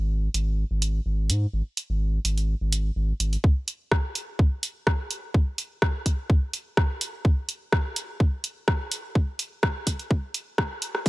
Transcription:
0.00 analog synth bass G#1
0.34 analog synth bass G#1, closed hi-hat
0.71 analog synth bass G#1
0.82 closed hi-hat
1.06 analog synth bass G#1
1.30 analog synth bass G#2, closed hi-hat
1.53 analog synth bass G#1
1.77 closed hi-hat
1.90 analog synth bass G#1
2.25 analog synth bass G#1, closed hi-hat
2.38 closed hi-hat
2.61 analog synth bass G#1
2.73 closed hi-hat
2.96 analog synth bass G#1
3.20 analog synth bass G#1, closed hi-hat
3.33 closed hi-hat
3.44 kick
3.68 closed hi-hat
3.92 kick, cross-stick
4.15 closed hi-hat
4.39 kick
4.63 closed hi-hat
4.87 kick, cross-stick
5.11 closed hi-hat
5.34 kick
5.58 closed hi-hat
5.82 kick, cross-stick
6.06 kick, closed hi-hat
6.30 kick
6.53 closed hi-hat
6.77 kick, cross-stick
7.01 closed hi-hat
7.25 kick
7.49 closed hi-hat
7.72 kick, cross-stick
7.96 closed hi-hat
8.20 kick
8.44 closed hi-hat
8.68 kick, cross-stick
8.92 closed hi-hat
9.15 kick
9.39 closed hi-hat
9.63 kick, cross-stick
9.87 kick, closed hi-hat
9.99 closed hi-hat
10.11 kick
10.34 closed hi-hat
10.58 kick, cross-stick
10.82 closed hi-hat
10.95 cross-stick

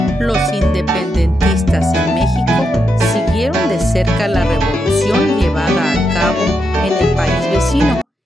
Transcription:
0.08 upright bass F#1, steel-string acoustic guitar B2, resonator guitar played with a steel bar D5
0.23 resonator guitar played with a steel bar F#4
0.34 steel-string acoustic guitar C#3, mandolin B3 F#4 D5 F#5, resonator guitar played with a steel bar B4
0.48 resonator guitar played with a steel bar D5
0.61 upright bass D2, steel-string acoustic guitar D3, resonator guitar played with a steel bar C#5
0.87 steel-string acoustic guitar D3 A3 D4 F#4, mandolin A3 F#4 D5 A5
1.01 steel-string acoustic guitar D4 F#4
1.14 upright bass C#2, steel-string acoustic guitar G#2
1.40 upright bass D2, steel-string acoustic guitar F#2, mandolin A3 F#4 D5 A5
1.67 steel-string acoustic guitar E2, upright bass E2
1.81 resonator guitar played with a steel bar F#5
1.93 steel-string acoustic guitar E3 G#3 B3 E4, mandolin B3 E4 B4 G#5, resonator guitar played with a steel bar G#5
2.07 steel-string acoustic guitar B3 E4, resonator guitar played with a steel bar A5
2.20 upright bass B1, steel-string acoustic guitar B2, resonator guitar played with a steel bar G#5
2.35 resonator guitar played with a steel bar F#5
2.47 steel-string acoustic guitar E3 G#3 B3 E4, mandolin B3 E4 B4 G#5, resonator guitar played with a steel bar E5
2.61 steel-string acoustic guitar B3 E4, resonator guitar played with a steel bar D5
2.74 upright bass A1, steel-string acoustic guitar A2, resonator guitar played with a steel bar C#5
2.88 resonator guitar played with a steel bar B4
3.00 steel-string acoustic guitar E3 A3 C#4 E4, mandolin A3 E4 C#5 A5, resonator guitar played with a steel bar A4
3.14 steel-string acoustic guitar C#4 E4, resonator guitar played with a steel bar G#4
3.27 steel-string acoustic guitar E2, upright bass E2, resonator guitar played with a steel bar A4
3.53 steel-string acoustic guitar E3 A3 C#4 E4, mandolin A3 E4 C#5 A5
3.81 upright bass A1, steel-string acoustic guitar A2
4.07 steel-string acoustic guitar E3 A3 C#4 E4, mandolin A3 E4 C#5 A5
4.21 steel-string acoustic guitar C#4 E4
4.34 upright bass E1, steel-string acoustic guitar A2, resonator guitar played with a steel bar C#4, fiddle A4
4.42 resonator guitar played with a steel bar D4, fiddle B4
4.51 resonator guitar played with a steel bar C#4, fiddle A4
4.60 steel-string acoustic guitar G#2, mandolin A3 E4 C#5 A5, resonator guitar played with a steel bar C#4, fiddle G#4
4.73 resonator guitar played with a steel bar E4, fiddle C#5
4.86 upright bass G1, steel-string acoustic guitar G2, resonator guitar played with a steel bar G4, fiddle D5
5.00 resonator guitar played with a steel bar D4, fiddle B4
5.14 steel-string acoustic guitar G3 B3 D4 G4, mandolin B3 G4 D5 G5, resonator guitar played with a steel bar B3, fiddle G4
5.27 resonator guitar played with a steel bar C#4, steel-string acoustic guitar D4 G4, fiddle A4
5.41 upright bass D2, steel-string acoustic guitar D3, resonator guitar played with a steel bar D4, fiddle B4
5.55 resonator guitar played with a steel bar C#4, fiddle A4
5.67 steel-string acoustic guitar G3 B3 D4 G4, mandolin B3 G4 D5 G5, resonator guitar played with a steel bar G4, fiddle C#5
5.82 resonator guitar played with a steel bar G4, fiddle E5
5.94 upright bass F#1, steel-string acoustic guitar F#2, resonator guitar played with a steel bar A4, fiddle F#5
6.08 resonator guitar played with a steel bar G#4, fiddle E5
6.20 steel-string acoustic guitar F#3 A3 D4 F#4, mandolin A3 F#4 D5 A5, resonator guitar played with a steel bar F#4, fiddle D5
6.34 resonator guitar played with a steel bar E4, fiddle C#5
6.47 upright bass D2, steel-string acoustic guitar G#2, resonator guitar played with a steel bar F#4, fiddle D5
6.61 resonator guitar played with a steel bar A3, fiddle F#4
6.73 steel-string acoustic guitar F#2, mandolin A3 F#4 D5 A5, resonator guitar played with a steel bar D4, fiddle A4
6.88 resonator guitar played with a steel bar F#4, fiddle D5
7.01 upright bass E1, steel-string acoustic guitar E2, resonator guitar played with a steel bar G#4, fiddle E5
7.14 resonator guitar played with a steel bar F#4, fiddle D5
7.26 steel-string acoustic guitar E3 G#3 B3 E4, mandolin B3 E4 B4 G#5, resonator guitar played with a steel bar E4, fiddle C#5
7.41 resonator guitar played with a steel bar D4, fiddle C5
7.54 upright bass B1, steel-string acoustic guitar B2, resonator guitar played with a steel bar E4, fiddle B4
7.69 resonator guitar played with a steel bar C#4, fiddle A4
7.79 steel-string acoustic guitar E3 G#3 B3 E4, mandolin B3 E4 B4 G#5, resonator guitar played with a steel bar B3, fiddle G#4
7.94 resonator guitar played with a steel bar A3, steel-string acoustic guitar B3 E4, fiddle F#4

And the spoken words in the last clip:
los independentistas en México siguieron de cerca la revolución llevada a cabo en el país vecino